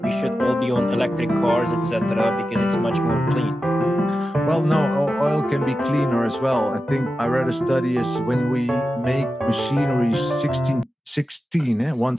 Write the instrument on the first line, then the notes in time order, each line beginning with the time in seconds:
grand piano
0.03 G3 E5
0.22 A#3
0.40 A3 C4 C5
0.76 G3 D4 A#4
0.94 F3
1.12 E3
1.29 G3 E4
1.47 F3 F4 A4
1.65 E3
1.83 F3
2.01 G3
2.19 G3 G4 B4
2.55 G3 B4
2.73 F3 A4
2.91 E3 G4
3.09 C3
3.27 D3 F4
3.62 E3 G4 C5
3.81 F3
3.98 G3
4.35 D3 A4 D5
4.54 F3
4.72 G3 B4
5.07 A3 A4
5.26 G4
5.43 F4
5.61 B3 A4
5.79 C4 G4 E5
5.98 F4
6.15 G4
6.34 A4
6.52 B3 G4 D5
6.88 D3 B4
7.06 A4
7.24 E3 G4
7.42 E4
7.60 F3 F4
7.97 E3 G4
8.15 A4
8.33 D3 B4
8.69 C#3 A4 C#5
9.04 B2 E5
9.22 D5
9.40 A2 G4 C#5
9.59 A4
9.77 C#3 B4
10.13 D3 F4 C5
10.30 D5
10.48 C3 E5